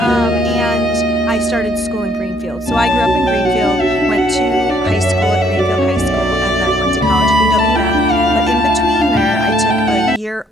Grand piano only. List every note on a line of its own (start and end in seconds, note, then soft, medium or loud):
0.00 2.59 D#2 soft
0.00 0.14 G#2 soft
0.00 0.14 G#3 soft
0.00 2.60 A#3 soft
0.00 0.05 F4 soft
0.00 0.14 G#4 soft
0.00 0.14 B4 soft
0.05 2.61 F4 soft
0.05 2.62 F#4 soft
0.05 2.62 A#4 soft
2.67 4.84 B1 soft
2.87 3.18 C#5 soft
3.06 3.37 F#4 soft
3.25 3.55 C#5 soft
3.45 3.74 F#4 soft
3.63 3.92 D4 soft
3.82 4.10 F#4 soft
3.99 4.27 D4 soft
4.17 4.45 F#4 soft
4.34 4.63 C#5 soft
4.52 4.81 F#4 soft
4.68 4.87 D4 soft
4.86 5.92 F#2 soft
5.04 5.34 C#5 soft
5.21 5.52 A4 soft
5.40 5.70 C#5 soft
5.57 5.88 F#4 soft
5.78 5.96 C#4 soft
5.96 7.01 B1 soft
6.14 6.43 E5 soft
6.31 6.60 A4 soft
6.50 6.79 E5 soft
6.67 6.96 F#4 soft
6.85 7.04 C#4 soft
7.02 9.12 D2 soft
7.22 7.52 E5 soft
7.40 7.70 A4 soft
7.58 7.87 E5 soft
7.76 8.05 F4 soft
7.94 8.23 D4 soft
8.12 8.41 F4 soft
8.30 8.58 D4 soft
8.47 8.76 F4 soft
8.65 8.93 E5 soft
8.82 9.10 F4 soft
8.99 9.17 D4 soft
9.15 10.16 A2 soft
9.33 9.62 E5 soft
9.49 9.79 A4 soft
9.69 9.98 E5 soft
9.87 10.16 E4 soft
10.06 10.16 C4 soft